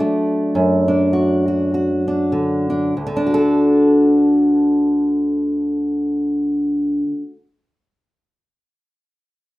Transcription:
0.00 1.90 F#3 medium
0.00 2.32 A3 medium
0.00 0.88 D4 soft
0.00 2.98 D5 medium
0.55 2.93 F#2 medium
0.88 2.06 D4 soft
1.13 1.46 F#4 soft
1.48 1.72 F#4 soft
1.74 2.94 F#4 soft
2.08 2.69 D4 soft
2.32 3.05 D3 medium
2.70 2.93 D4 soft
2.97 7.03 D2 soft
3.07 7.13 D3 medium
3.17 7.23 D4 medium
3.27 7.33 F#4 soft
3.34 7.36 A4 medium

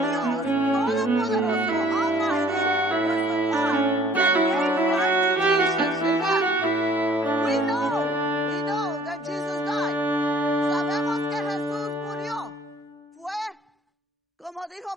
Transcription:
0.00 0.41 E3 medium
0.00 0.23 D4 medium
0.00 0.23 D5 medium
0.23 0.31 B3 medium
0.23 0.46 B4 medium
0.43 1.66 A2 medium
0.43 0.88 C#4 medium
0.43 0.85 C#5 medium
0.85 1.05 A3 medium
0.85 1.07 A4 medium
1.05 1.26 B3 medium
1.05 1.27 B4 medium
1.27 1.50 A3 medium
1.27 1.49 A4 medium
1.47 1.69 F#4 medium
1.47 1.68 F#5 medium
1.68 2.93 G2 medium
1.68 2.31 E4 medium
1.68 2.32 E5 medium
2.30 2.50 D4 medium
2.30 2.50 D5 medium
2.50 2.92 F#4 medium
2.50 2.56 G5 medium
2.55 2.94 F#5 medium
2.90 4.16 A2 medium
2.90 3.54 E4 medium
2.90 3.53 E5 medium
3.53 3.74 D4 medium
3.53 3.73 D5 medium
3.73 3.93 C#4 medium
3.73 3.79 C#5 medium
4.14 5.37 F#3 medium
4.14 4.36 F#4 loud
4.14 4.33 F#5 medium
4.35 4.55 E4 medium
4.35 4.55 E5 medium
4.55 4.78 D4 medium
4.55 4.79 D5 medium
4.77 4.99 E4 medium
4.77 4.97 E5 medium
4.97 5.37 F#4 loud
4.97 5.37 F#5 medium
5.37 6.32 E3 medium
5.37 5.58 G4 loud
5.37 5.58 G5 medium
5.58 5.67 F#4 medium
5.58 5.79 F#5 medium
5.78 5.86 D4 medium
5.78 5.86 D5 medium
6.00 6.20 E4 medium
6.00 6.20 E5 medium
6.21 6.42 G4 loud
6.21 6.26 A5 medium
6.25 6.41 G5 medium
6.42 6.65 F#4 medium
6.42 6.48 F#5 medium
6.61 7.91 A2 medium
6.61 7.24 E4 medium
6.61 7.23 E5 medium
7.25 7.49 D4 medium
7.25 7.31 D5 medium
7.46 7.79 C#4 medium
7.46 7.78 C#5 medium
7.79 7.90 C#4 medium
7.79 7.89 C#5 medium
7.90 9.03 D3 medium
7.90 9.01 D4 medium
7.90 9.01 D5 medium
9.25 12.31 D3 medium
9.25 12.33 D4 medium
9.25 12.32 D5 medium

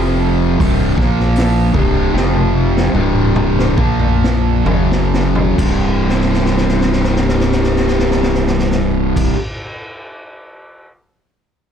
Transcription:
0.00 0.56 F1 medium
0.00 0.58 F2 medium
0.00 0.58 C3 loud
0.00 0.59 F3 loud
0.58 0.95 C1 loud
0.58 0.95 C2 medium
0.58 0.96 G2 medium
0.58 0.96 C3 loud
0.58 kick loud
0.58 open hi-hat medium
0.97 1.70 A#1 loud
0.97 1.72 A#2 medium
0.97 1.73 F3 medium
0.97 1.73 A#3 medium
0.97 kick loud
0.97 snare soft
1.20 snare soft
1.36 snare loud
1.36 open hi-hat medium
1.73 2.11 C1 medium
1.73 2.12 C2 medium
1.73 2.12 G2 loud
1.73 2.12 C3 loud
1.73 kick loud
2.12 2.90 F1 medium
2.12 2.92 F2 loud
2.12 2.92 C3 medium
2.12 2.93 F3 loud
2.16 snare medium
2.34 high tom medium
2.77 snare medium
2.93 3.73 C1 medium
2.93 3.76 C2 medium
2.93 3.76 G2 medium
2.93 3.76 C3 loud
2.93 mid tom medium
3.36 mid tom medium
3.59 snare medium
3.77 4.61 A#1 medium
3.77 4.64 A#2 medium
3.77 4.64 F3 medium
3.77 4.64 A#3 medium
3.77 kick loud
4.00 mid tom medium
4.24 snare medium
4.65 5.54 F#1 medium
4.65 5.56 F#2 medium
4.65 5.57 C#3 medium
4.65 5.57 F#3 loud
4.65 floor tom medium
4.92 snare medium
5.14 snare medium
5.35 floor tom medium
5.56 9.31 C1 medium
5.56 9.34 C2 medium
5.56 9.36 G2 medium
5.56 kick loud
5.56 crash medium
5.61 9.37 C3 loud
6.09 snare soft
6.21 snare soft
6.34 snare soft
6.45 snare soft
6.57 snare medium
6.69 snare medium
6.81 snare medium
6.92 snare medium
7.04 snare medium
7.16 snare medium
7.28 snare medium
7.40 snare medium
7.52 snare medium
7.64 snare medium
7.76 snare medium
7.88 snare medium
7.99 snare medium
8.11 snare medium
8.23 snare medium
8.34 snare medium
8.47 snare medium
8.59 snare medium
8.71 snare medium
9.16 kick loud
9.16 crash medium

